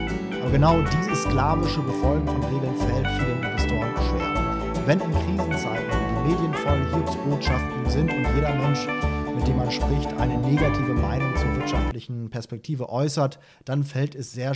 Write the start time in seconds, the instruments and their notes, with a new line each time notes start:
Already playing: upright bass A1
0.07 clean electric guitar A2 F#3 E5, steel-string acoustic guitar A2 E3 G3 C#4 G4 A4
0.32 clean electric guitar A2 E3 F#5, steel-string acoustic guitar G3 C#4 G4 A4, muted upright bass stroke
0.46 upright bass E1, clean electric guitar A2 E3 E5, steel-string acoustic guitar G3 C#4 G4 A4
0.71 clean electric guitar A2 E3 A4, steel-string acoustic guitar G3 C#4 G4 A4
0.86 clean electric guitar A2 F#3 F#4, steel-string acoustic guitar A2 E3 G3 C#4 G4 A4
1.09 clean electric guitar A2 E3 G4, steel-string acoustic guitar G3 C#4 G4 A4, muted upright bass stroke
1.24 upright bass G1, clean electric guitar G2 D3, steel-string acoustic guitar G3 D4 G4 B4, honky-tonk piano D5 G5 B5
1.49 clean electric guitar G2 D3, steel-string acoustic guitar D4 G4 B4, honky-tonk piano D5 G5 B5
1.63 clean electric guitar G2 E3, steel-string acoustic guitar G3 D4 G4 B4, honky-tonk piano D5 G5 B5
1.87 clean electric guitar G2 D3, steel-string acoustic guitar D4 G4 B4, honky-tonk piano D5 G5 B5, muted upright bass stroke
2.02 upright bass D2, clean electric guitar G2 D3, steel-string acoustic guitar G3 D4 G4 B4, honky-tonk piano D5 G5 B5
2.27 clean electric guitar G2 D3, steel-string acoustic guitar D4 G4 B4, honky-tonk piano D5 G5 B5
2.42 clean electric guitar G2 E3, steel-string acoustic guitar G3 D4 G4 B4, honky-tonk piano D5 G5 B5
2.65 clean electric guitar G2 D3, steel-string acoustic guitar D4 G4 B4, honky-tonk piano D5 G5 B5, muted upright bass stroke
2.79 upright bass G1, clean electric guitar G2 D3, steel-string acoustic guitar G3 D4 G4 B4, honky-tonk piano D5 G5 B5
3.04 clean electric guitar G2 D3 F#5, steel-string acoustic guitar D4 G4 B4, honky-tonk piano D5 G5 B5
3.18 clean electric guitar G2 E3 E5, steel-string acoustic guitar G3 D4 G4 B4, honky-tonk piano D5 G5 B5
3.43 clean electric guitar G2 D3 F#5, steel-string acoustic guitar D4 G4 B4, honky-tonk piano D5 G5 B5, muted upright bass stroke
3.58 upright bass C#2, clean electric guitar G2 D3 E5, steel-string acoustic guitar G3 D4 G4 B4, honky-tonk piano D5 G5 B5
3.81 clean electric guitar G2 D3 A4, steel-string acoustic guitar D4 G4 B4, honky-tonk piano D5 G5 B5, muted upright bass stroke
3.95 upright bass B1, clean electric guitar G2 E3 F#4, steel-string acoustic guitar G3 D4 G4 B4, honky-tonk piano D5 G5 B5
4.20 clean electric guitar G2 D3 A4, steel-string acoustic guitar D4 G4 B4, honky-tonk piano D5 G5 B5, muted upright bass stroke
4.35 upright bass A1, steel-string acoustic guitar A2 E3 G3 C#4 G4 A4, clean electric guitar A2 E3, honky-tonk piano C#5 E5 A5
4.59 clean electric guitar A2 E3, steel-string acoustic guitar G3 C#4 G4 A4, honky-tonk piano C#5 E5 A5
4.74 steel-string acoustic guitar A2 E3 G3 C#4 G4 A4, clean electric guitar A2 F#3, honky-tonk piano C#5 E5 A5
4.98 clean electric guitar A2 E3, steel-string acoustic guitar G3 C#4 G4 A4, honky-tonk piano C#5 E5 A5, muted upright bass stroke
5.12 upright bass E2, clean electric guitar A2 E3, steel-string acoustic guitar G3 C#4 G4 A4, honky-tonk piano C#5 E5 A5
5.37 clean electric guitar A2 E3, steel-string acoustic guitar G3 C#4 G4 A4, honky-tonk piano C#5 E5 A5
5.51 steel-string acoustic guitar A2 E3 G3 C#4 G4 A4, clean electric guitar A2 F#3 F#5, honky-tonk piano C#5 E5 A5
5.75 clean electric guitar A2 E3 B4, steel-string acoustic guitar C#4 G4 A4, honky-tonk piano C#5 E5 A5, muted upright bass stroke
5.79 steel-string acoustic guitar G3
5.89 upright bass A1, clean electric guitar A2 E3 F#4, steel-string acoustic guitar A2 E3 G3 C#4 G4 A4, honky-tonk piano C#5 E5 A5
6.15 clean electric guitar A2 E3, steel-string acoustic guitar G3 C#4 G4 A4, honky-tonk piano C#5 E5 A5
6.29 clean electric guitar A2 F#3, steel-string acoustic guitar A2 E3 G3 C#4 G4 A4, honky-tonk piano C#5 E5 A5
6.53 clean electric guitar A2 E3 A4, steel-string acoustic guitar G3 C#4 G4 A4, honky-tonk piano C#5 E5 A5, muted upright bass stroke
6.67 upright bass E2, clean electric guitar A2 E3 A4, steel-string acoustic guitar G3 C#4 G4 A4, honky-tonk piano C#5 E5 A5
6.92 clean electric guitar A2 E3, steel-string acoustic guitar G3 C#4 G4 A4, honky-tonk piano C#5 E5 A5
7.06 steel-string acoustic guitar A2 E3 G3 C#4 G4 A4, clean electric guitar A2 F#3, honky-tonk piano C#5 E5 A5
7.30 clean electric guitar A2 E3, steel-string acoustic guitar G3 C#4 G4 A4, honky-tonk piano C#5 E5 A5, muted upright bass stroke
7.45 upright bass D2, steel-string acoustic guitar D3 A3 D4 F#4 A4, clean electric guitar D3 A3 D5, honky-tonk piano D5 F#5 A5
7.69 clean electric guitar D3 A3, steel-string acoustic guitar D4 F#4 A4, honky-tonk piano D5 F#5 A5, muted upright bass stroke
7.84 upright bass C#2, clean electric guitar D3 B3, steel-string acoustic guitar A3 D4 F#4 A4, honky-tonk piano D5 F#5 A5
8.08 clean electric guitar D3 B3 C5, steel-string acoustic guitar D4 F#4 A4, honky-tonk piano D5 F#5 A5
8.23 upright bass B1, clean electric guitar D3 A3 A4, steel-string acoustic guitar D3 A3 D4 F#4 A4, honky-tonk piano D5 F#5 A5
8.48 clean electric guitar D3 A3 F4, steel-string acoustic guitar D4 F#4 A4, honky-tonk piano D5 F#5 A5
8.62 upright bass A1, clean electric guitar D3 B3 A4, steel-string acoustic guitar A3 D4 F#4 A4, honky-tonk piano D5 F#5 A5
8.87 clean electric guitar D3 B3 D5, steel-string acoustic guitar D4 F#4 A4, honky-tonk piano D5 F#5 A5, muted upright bass stroke
9.01 upright bass D2, steel-string acoustic guitar D3 A3 D4 F#4 A4, clean electric guitar D3 A3, honky-tonk piano D5 F#5 A5
9.25 clean electric guitar D3 A3, steel-string acoustic guitar D4 F#4 A4, honky-tonk piano D5 F#5 A5, muted upright bass stroke
9.39 upright bass C#2, clean electric guitar D3 B3, steel-string acoustic guitar A3 D4 F#4 A4, honky-tonk piano D5 F#5 A5
9.65 clean electric guitar D3 B3, steel-string acoustic guitar D4 F#4 A4, honky-tonk piano D5 F#5 A5, muted upright bass stroke
9.79 upright bass B1, steel-string acoustic guitar D3 A3 D4 F#4 A4, clean electric guitar D3 A3, honky-tonk piano D5 F#5 A5
10.04 clean electric guitar D3 A3, steel-string acoustic guitar D4 F#4 A4, honky-tonk piano D5 F#5 A5
10.18 upright bass A1, clean electric guitar D3 B3, steel-string acoustic guitar A3 D4 F#4 A4, honky-tonk piano D5 F#5 A5
10.42 clean electric guitar D3 B3, steel-string acoustic guitar D4 F#4 A4, honky-tonk piano D5 F#5 A5, muted upright bass stroke
10.57 upright bass G1, clean electric guitar G2 D3 D5, steel-string acoustic guitar G3 D4 G4 B4, honky-tonk piano D5 G5 B5
10.82 clean electric guitar G2 D3, steel-string acoustic guitar D4 G4 B4, honky-tonk piano D5 G5 B5, muted upright bass stroke
10.96 upright bass D2, clean electric guitar G2 E3, steel-string acoustic guitar G3 D4 G4 B4, honky-tonk piano D5 G5 B5
11.20 clean electric guitar G2 E3 D5, steel-string acoustic guitar D4 G4 B4, honky-tonk piano D5 G5 B5
11.35 upright bass C#2, clean electric guitar G2 D3 A4, steel-string acoustic guitar G3 D4 G4 B4, honky-tonk piano D5 G5 B5
11.59 clean electric guitar G2 D3 F4, steel-string acoustic guitar D4 G4 B4, honky-tonk piano D5 G5 B5
11.73 upright bass B1, clean electric guitar G2 E3 A4, steel-string acoustic guitar G3 D4 G4, honky-tonk piano D5 G5 B5
11.77 steel-string acoustic guitar B4